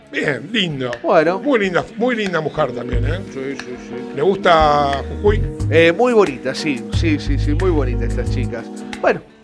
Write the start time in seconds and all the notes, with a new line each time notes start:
0.26 G#3
0.38 D#4
0.93 finger snap
1.26 B3 F#4 A#4
1.46 B3
1.53 A#4
2.26 finger snap
2.36 F#5
2.60 B3 F#4 A#4
2.93 G#1
3.59 finger snap
3.93 B3 F#4 A#4
4.60 D#2 B3 F#4 A#4
4.93 finger snap
5.27 F#1
5.60 G#1, cabasa
5.77 cabasa
6.10 cabasa
6.26 finger snap, cabasa
6.60 B3 F#4 A#4
6.77 cabasa
6.93 G#1, kick, cabasa
7.26 G#1
7.43 cabasa
7.60 finger snap, cabasa
7.93 B3 F#4 A#4
8.10 cabasa
8.26 G#1, cabasa
8.43 cabasa
8.77 cabasa
8.93 finger snap, cabasa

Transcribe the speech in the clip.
Bien, lindo. Bueno. Muy linda, muy linda mujer también, ¿eh? Sí, sí, sí. ¿Le gusta Jujuy? Eh, muy bonita, sí, sí, sí, sí, muy bonita estas chicas. Bueno.